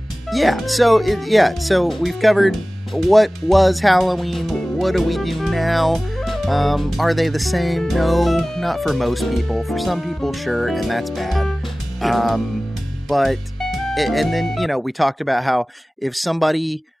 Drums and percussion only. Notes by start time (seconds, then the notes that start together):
0.10 hi-hat pedal, ride
0.43 snare, ride
0.59 ride
1.08 hi-hat pedal, ride
1.40 ride
1.56 ride
1.89 snare
2.05 hi-hat pedal, ride
2.54 ride
2.87 snare
3.03 hi-hat pedal, ride
3.35 ride
3.51 ride
4.00 hi-hat pedal, ride
4.17 snare
4.33 snare, ride
4.49 ride
4.81 ride
4.98 hi-hat pedal, ride
5.30 snare, ride
5.46 ride
5.95 hi-hat pedal, ride
6.27 snare, ride
6.43 ride
6.76 snare
6.92 hi-hat pedal, ride
7.25 ride
7.41 ride
7.90 hi-hat pedal, ride
8.22 snare, ride
8.39 ride
8.88 hi-hat pedal, ride
9.04 snare
9.20 snare, ride
9.36 ride
9.85 hi-hat pedal, ride
10.17 kick
10.34 ride
10.82 hi-hat pedal, ride
11.15 snare, ride
11.31 ride
11.63 snare
11.80 hi-hat pedal, ride
12.12 snare, ride
12.28 ride
12.77 hi-hat pedal, ride
13.09 ride
13.25 ride
13.74 hi-hat pedal, ride
14.06 ride
14.22 ride